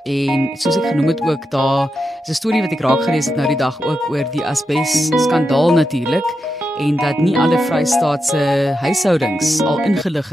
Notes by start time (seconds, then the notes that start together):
0.28 D#4 F#5 A#5
0.65 A#3 A#4 C#5
0.84 C#4 F5
1.02 A#3 D#5
1.21 G#5
1.58 G#4 C#5
1.77 G#5
1.96 F5
2.51 D#4 F#5 A#5
2.89 A#3 A#4 C#5
3.07 C#4 F5
3.26 A#3 D#5
3.44 D#5 A#5
3.82 A#4 B4
4.00 A#5
4.19 D#5
4.38 G#4
4.75 D#4 F#5 B5
4.94 D#3
5.12 B3 B4
5.31 C#4 F#5
5.49 B3 C#5
5.68 D#5 A#5
6.06 A#4 B4
6.24 A#5
6.43 D#5
6.61 G#4
6.99 D#4 F#5 B5
7.18 D#3
7.35 B3 B4
7.54 C#4 F#5
7.73 B3 C#5
7.91 F5 G#5
8.29 G#4 C#5
8.47 G#5
8.67 F5
8.85 F#4 G#5
9.22 D#4 F#5 A#5
9.41 D#3
9.59 A#3 A#4 C#5
9.78 C#4 F5
9.96 A#3 D#5